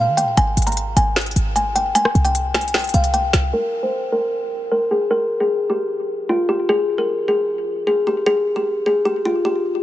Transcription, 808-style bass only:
0.08 D#3
0.23 A#2
0.37 G#1
0.57 G#1
0.97 G#1
1.36 G#1
2.15 C2
2.94 C2
3.33 C2

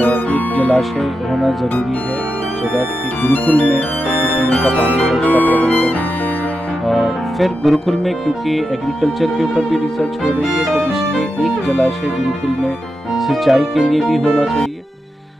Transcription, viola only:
Already playing: A#3
0.28 A#3
1.00 A3
1.71 A3
3.12 A#3
3.83 C4
5.94 D4
6.67 D4
6.91 C4
7.16 A#3
7.40 A#4
7.64 D#5
7.88 D5
8.11 C5
8.35 A#4
8.58 A4
8.81 A#4
10.20 C5
10.43 F5
10.67 D#5
10.90 D5
11.14 C5
11.38 A#4
11.62 F4
13.06 A#4
13.30 D#5
13.53 D5
13.77 C5
14.01 A#4
14.24 A4
14.47 A#4

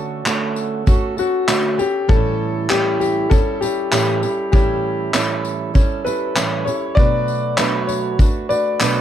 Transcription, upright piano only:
Already playing: A4
1.19 F#4
1.79 G4
2.09 A4
2.69 G4
3.00 G4
3.30 A4
3.61 G4
3.91 G4
4.52 G4
6.04 B4
6.65 C#5
6.95 D5
7.56 C#5
7.87 C#5
8.49 D5

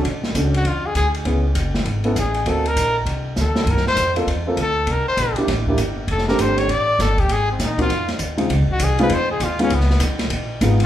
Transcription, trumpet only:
0.56 F#4
0.67 F4
0.86 G#4
0.97 G#4
2.19 G#4
2.50 A4
2.68 A#4
3.41 A4
3.70 A#4
3.88 C5
4.62 A4
4.91 A#4
5.08 C5
6.11 A4
6.28 A#4
6.41 C5
6.58 C#5
6.71 D5
7.01 A4
7.20 G4
7.32 G#4
7.51 C4
7.63 D#4
7.81 F4
8.72 F#4
8.84 G#4
9.02 B4
9.14 C5
9.31 G#4
9.43 F4
9.63 C#4
9.74 B3

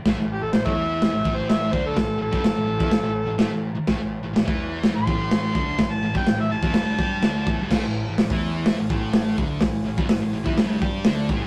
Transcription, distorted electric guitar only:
0.06 A2 A3
0.19 A2
0.43 A2
0.55 A2
0.66 E3 E4
1.13 A2
1.24 A2 A3
1.72 D3 D4
1.95 A2
2.18 A2
2.31 G2 G3
2.43 A2
2.55 A2
2.67 A2
2.80 E3 E4
2.91 A2
3.03 A2
3.27 A2
3.38 A2 A3
3.51 A2
3.75 muted distorted electric guitar stroke
3.88 A2 A3
3.99 A2
4.23 A2
4.34 A2
4.45 E3 E4
4.94 A2
5.06 A2 A3
5.55 D3 D4
5.79 A2
6.02 A2
6.13 G2 G3
6.27 A2
6.39 A2
6.50 A2
6.63 E3 E4
6.75 G2 G3
6.99 G3 G4
7.23 D3 D4
7.47 A2 A3
7.61 G2 G3
7.72 A2 A3
7.84 A2
8.09 A2
8.20 A2
8.32 E3 E4
8.78 A2
8.89 A2 A3
9.38 D3 D4
9.62 A2
9.85 A2
9.97 G2 G3
10.09 A2
10.22 A2
10.33 A2
10.44 E3 E4
10.57 G2 G3
10.81 G3 G4
11.06 D3 D4
11.30 A2 A3
11.41 G2 G3

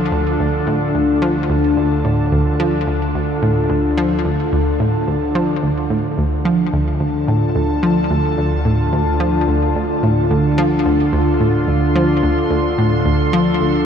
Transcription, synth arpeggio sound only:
0.12 D2
0.39 D2
0.67 A2
0.94 D2
1.22 F3
1.50 D2
1.77 D2
2.05 A2
2.32 D2
2.60 F3
2.87 D2
3.15 D2
3.42 A2
3.70 D2
3.98 F3
4.25 D2
4.52 D2
4.80 A2
5.08 D2
5.35 F3
5.63 D2
5.90 A2
6.18 D2
6.45 F3
6.73 D2
7.00 D2
7.28 A2
7.55 D2
7.83 F3
8.10 D2
8.38 D2
8.65 A2
8.93 D2
9.20 F3
9.48 D2
9.75 D2
10.03 A2
10.30 D2
10.58 F3
10.85 D2
11.13 D2
11.40 A2
11.68 D2
11.95 F3
12.23 D2
12.51 D2
12.78 A2
13.06 D2
13.33 F3
13.61 D2

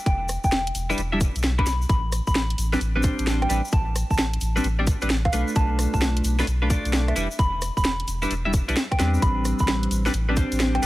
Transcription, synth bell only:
0.06 G5
0.44 G5
1.58 B5
1.89 B5
2.27 B5
3.42 G5
3.73 A5
4.11 A5
5.25 F5
5.56 A5
5.93 A5
7.08 E5
7.39 B5
7.77 B5
8.91 G5
9.22 B5
9.60 B5
10.75 G5

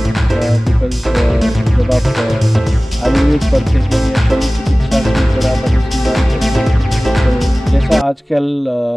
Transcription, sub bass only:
0.42 A2
0.92 A1
1.05 A1
1.41 A1
1.92 A1
2.41 A2
2.91 A1
3.05 A1
3.42 A1
3.92 A1
4.42 A1
4.92 A1
5.05 A1
5.41 A1
5.92 A1
6.42 A1
6.92 A1
7.05 A1
7.41 A1
7.92 A1

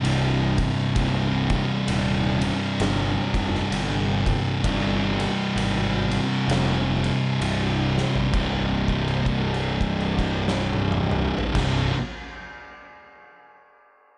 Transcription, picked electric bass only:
0.04 C1
0.96 C1
1.88 D#1
2.80 G1
3.34 F1
3.71 G1
4.64 G1
5.55 G#1
6.48 F1
7.41 C1
8.33 C1
11.55 C1

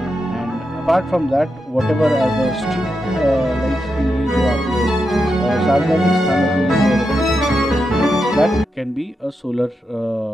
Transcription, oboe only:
0.07 F#4
0.40 D4
0.51 E4
1.80 A4
2.01 B4
2.21 A4
2.42 G#4
2.62 F#4
2.84 E4
3.03 F#4
3.14 E4
3.34 D4
3.44 E4
4.27 B4
4.47 C#5
4.67 B4
4.87 A4
5.07 G#4
5.28 F#4
5.49 G#4
5.58 F#4
5.79 E4
5.89 F#4
6.70 E4
6.80 G#4
6.99 A4
7.09 C#5
7.17 E5
7.38 D5
7.48 C#5
7.71 B4
7.91 A4
8.01 D5
8.22 B4
8.31 A4
8.41 G#4
8.61 F#4

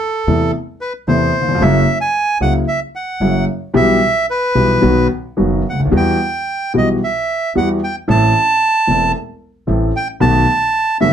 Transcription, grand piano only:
0.27 E2 C3 E3 A3 B3 E4
1.07 E2 C3 E3 A3 B3 E4
1.41 D#2
1.48 E2
1.55 F2
1.62 F#2 C#3 F#3 A#3 E4
2.41 C#2 C#3 F#3 A#3 E4
3.21 F#2 C#3 F#3 A#3 E4
3.74 B1 B2 E3 G3 B3 G4
4.55 B1 B2 E3 G3 B3 G4
4.82 B1 B2 D#3 F#3 B3 F#4
5.37 F#1 F#2 D#3 F#3 B3 F#4
5.72 C#2
5.80 D2
5.86 D#2
5.91 E2 E3 G3 B3 F#4
6.74 B1 B2 E3 G3 B3 F#4
7.55 E2 E3 G3 B3 F#4
8.08 A1 A2 E3 A3 C4 A4
8.87 E1 E2 E3 A3 C4 A4
9.67 A1 A2 E3 A3 C4 A4
10.20 B1 B2 D#3 A3 B3 F#4
11.00 F#1 F#2 D#3 A3 B3 F#4

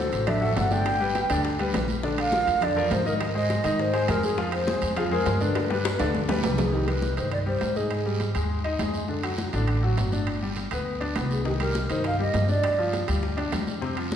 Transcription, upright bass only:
0.12 A1
0.56 G1
1.30 D2
1.74 A#1
2.47 F2
2.91 G#2
3.65 G#2
4.08 F2
4.82 F2
5.26 G2
6.00 D2
6.44 C2
7.17 G2
7.62 G#2
8.35 D#2
8.79 F#2
9.53 A1
9.98 G1
10.71 D2
11.16 C2
11.90 G2
12.34 G2
13.08 D2
13.53 F2

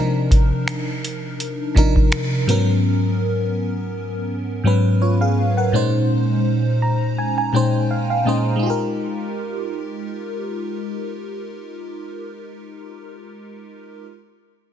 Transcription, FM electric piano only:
Already playing: C3 F3 D4 D#4 A#4
1.75 C3 F3 D4 D#4 A#4
2.47 G#2 F#3 B3 C#4 A#4
4.64 G#2 F#3 B3 C#4 B4
5.02 F4 C#5
5.21 G#4 F5
5.57 A#4 F#5
5.72 A#2 G#3 C#4 D#4 C5
6.82 A#5
7.18 G#5
7.38 G#5
7.53 A#2 G#3 C#4 D#4 C5 G5
7.91 F5
8.10 F5
8.25 A#2 G#3 C#4 D#4 C5 D#5
8.56 G#3 D#4
8.63 F4 G4
8.70 A#4

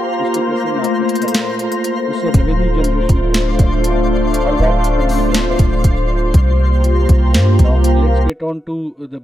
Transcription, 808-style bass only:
2.34 D1
3.09 D1
3.59 D1
4.59 D1
5.59 D1
5.84 D1
6.34 C2
7.09 C2
7.34 G2
7.59 C2

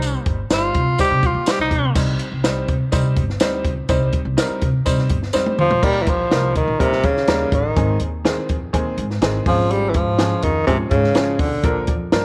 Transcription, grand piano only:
Already playing: G3 D#4 C5
0.51 G3 D#4 C5
0.99 G3 D#4 C5
1.47 G3 D#4 C5
1.95 G3 C4 D#4 C5
2.44 G3 C4 D#4 C5
2.92 G3 C4 D#4 C5
3.41 G3 C4 D#4 C5
3.89 G3 C4 D#4 C5
4.37 G3 C4 D#4 A#4
4.85 G3 C4 D#4 C5
5.33 G3 C4 D#4 C5
5.82 G3 A#3 D#4 A#4
6.31 G3 A#3 D#4 A#4
6.79 G3 A#3 D#4 A#4
7.28 G3 A#3 D#4 A#4
7.76 D#3 G#3 C4 G#4
8.25 D#3 G#3 C4 G#4
8.73 D#3 G#3 C4 G#4
9.22 D#3 G#3 C4 G#4
9.47 F3 G#3 C#4 G#4
10.19 F3 G#3 C#4 G#4
10.67 F3 G#3 C#4 G#4
11.16 F3 G#3 C#4 G#4
11.64 F3 A#3 D4 A#4
12.12 F3 A#3 D4 A#4

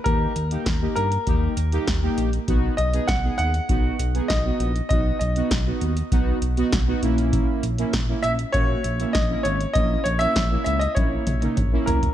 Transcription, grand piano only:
0.04 A#4
0.96 A#4
2.77 D#5
3.08 F#5
3.38 F#5
4.28 D#5
4.89 D#5
5.19 D#5
8.23 E5
8.52 C#5
9.13 D#5
9.43 C#5
9.73 D#5
10.04 C#5
10.19 E5
10.64 E5
10.79 D#5
10.95 C#5
11.86 A#4

